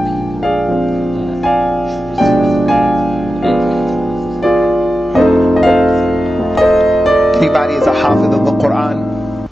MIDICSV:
0, 0, Header, 1, 2, 480
1, 0, Start_track
1, 0, Tempo, 752823
1, 1403, Time_signature, 4, 2, 24, 8
1, 2352, Tempo, 730816
1, 4752, Tempo, 748130
1, 6114, End_track
2, 0, Start_track
2, 0, Title_t, "Grand piano"
2, 0, Program_c, 0, 0
2, 0, Control_c, 0, 64, 127
2, 0, Note_on_c, 0, 46, 47
2, 0, Note_on_c, 0, 53, 39
2, 0, Note_on_c, 0, 56, 44
2, 0, Note_on_c, 0, 62, 52
2, 0, Note_on_c, 0, 74, 52
2, 0, Note_on_c, 0, 77, 49
2, 0, Note_on_c, 0, 79, 72
2, 0, Note_on_c, 0, 80, 72
2, 254, Note_off_c, 0, 77, 0
2, 255, Note_off_c, 0, 74, 0
2, 273, Note_on_c, 0, 77, 75
2, 278, Note_on_c, 0, 74, 56
2, 280, Note_on_c, 0, 68, 58
2, 425, Note_off_c, 0, 53, 0
2, 435, Note_on_c, 0, 53, 39
2, 453, Note_on_c, 0, 60, 45
2, 914, Note_off_c, 0, 80, 0
2, 914, Note_on_c, 0, 80, 83
2, 916, Note_off_c, 0, 74, 0
2, 917, Note_off_c, 0, 77, 0
2, 926, Note_on_c, 0, 74, 65
2, 927, Note_on_c, 0, 77, 70
2, 1223, Note_off_c, 0, 68, 0
2, 1372, Note_off_c, 0, 80, 0
2, 1378, Note_off_c, 0, 74, 0
2, 1378, Note_off_c, 0, 77, 0
2, 1390, Note_off_c, 0, 79, 0
2, 1390, Note_on_c, 0, 79, 92
2, 1392, Note_off_c, 0, 53, 0
2, 1394, Note_off_c, 0, 46, 0
2, 1396, Note_off_c, 0, 56, 0
2, 1399, Note_off_c, 0, 62, 0
2, 1400, Note_on_c, 0, 74, 63
2, 1402, Note_on_c, 0, 53, 47
2, 1403, Note_on_c, 0, 47, 49
2, 1406, Note_on_c, 0, 56, 51
2, 1408, Note_on_c, 0, 62, 61
2, 1410, Note_off_c, 0, 60, 0
2, 1410, Control_c, 0, 64, 0
2, 1524, Control_c, 0, 64, 127
2, 1710, Note_off_c, 0, 74, 0
2, 1711, Note_on_c, 0, 80, 90
2, 1719, Note_on_c, 0, 74, 61
2, 1722, Note_on_c, 0, 77, 62
2, 1725, Note_off_c, 0, 79, 0
2, 2174, Note_off_c, 0, 77, 0
2, 2184, Note_off_c, 0, 53, 0
2, 2184, Note_on_c, 0, 77, 71
2, 2186, Note_off_c, 0, 74, 0
2, 2194, Note_on_c, 0, 53, 45
2, 2195, Note_on_c, 0, 74, 53
2, 2199, Note_on_c, 0, 68, 51
2, 2205, Note_off_c, 0, 80, 0
2, 2209, Note_on_c, 0, 59, 51
2, 2651, Note_off_c, 0, 77, 0
2, 2826, Note_off_c, 0, 74, 0
2, 2834, Note_off_c, 0, 68, 0
2, 2836, Note_on_c, 0, 74, 84
2, 2844, Note_on_c, 0, 68, 57
2, 2849, Note_on_c, 0, 65, 63
2, 3294, Note_off_c, 0, 68, 0
2, 3296, Note_off_c, 0, 65, 0
2, 3306, Note_on_c, 0, 41, 64
2, 3311, Note_off_c, 0, 53, 0
2, 3313, Note_on_c, 0, 75, 91
2, 3319, Note_off_c, 0, 47, 0
2, 3320, Note_off_c, 0, 56, 0
2, 3321, Note_on_c, 0, 53, 48
2, 3322, Note_off_c, 0, 62, 0
2, 3325, Note_off_c, 0, 59, 0
2, 3328, Control_c, 0, 64, 0
2, 3328, Note_on_c, 0, 57, 53
2, 3328, Note_on_c, 0, 72, 66
2, 3331, Note_off_c, 0, 74, 0
2, 3335, Note_on_c, 0, 69, 70
2, 3342, Note_on_c, 0, 63, 63
2, 3373, Note_off_c, 0, 75, 0
2, 3462, Control_c, 0, 64, 127
2, 3583, Note_on_c, 0, 75, 77
2, 3626, Note_on_c, 0, 77, 100
2, 3640, Note_off_c, 0, 72, 0
2, 3641, Note_off_c, 0, 75, 0
2, 3642, Note_off_c, 0, 69, 0
2, 3650, Note_on_c, 0, 72, 70
2, 3652, Note_on_c, 0, 69, 69
2, 4108, Note_off_c, 0, 57, 0
2, 4118, Note_on_c, 0, 57, 46
2, 4128, Note_on_c, 0, 60, 45
2, 4133, Note_on_c, 0, 65, 52
2, 4246, Note_on_c, 0, 75, 107
2, 4262, Note_off_c, 0, 72, 0
2, 4266, Note_off_c, 0, 69, 0
2, 4272, Note_on_c, 0, 72, 68
2, 4276, Note_on_c, 0, 69, 68
2, 4285, Note_off_c, 0, 77, 0
2, 4322, Note_off_c, 0, 75, 0
2, 4565, Note_on_c, 0, 74, 100
2, 4589, Note_off_c, 0, 69, 0
2, 4599, Note_on_c, 0, 69, 57
2, 5032, Note_off_c, 0, 74, 0
2, 5045, Note_off_c, 0, 72, 0
2, 5055, Note_on_c, 0, 72, 65
2, 5072, Note_off_c, 0, 63, 0
2, 5079, Note_on_c, 0, 67, 50
2, 5082, Note_on_c, 0, 63, 50
2, 5205, Note_off_c, 0, 69, 0
2, 5224, Note_off_c, 0, 41, 0
2, 5225, Note_on_c, 0, 45, 50
2, 5226, Note_off_c, 0, 60, 0
2, 5227, Note_off_c, 0, 63, 0
2, 5231, Note_off_c, 0, 53, 0
2, 5233, Note_off_c, 0, 57, 0
2, 5233, Note_on_c, 0, 55, 46
2, 5236, Note_on_c, 0, 60, 44
2, 5237, Control_c, 0, 64, 0
2, 5237, Note_on_c, 0, 63, 53
2, 5240, Note_off_c, 0, 65, 0
2, 5360, Control_c, 0, 64, 127
2, 6002, Note_off_c, 0, 72, 0
2, 6014, Note_off_c, 0, 67, 0
2, 6114, Note_off_c, 0, 45, 0
2, 6114, Note_off_c, 0, 55, 0
2, 6114, Note_off_c, 0, 60, 0
2, 6114, Note_off_c, 0, 63, 0
2, 6114, End_track
0, 0, End_of_file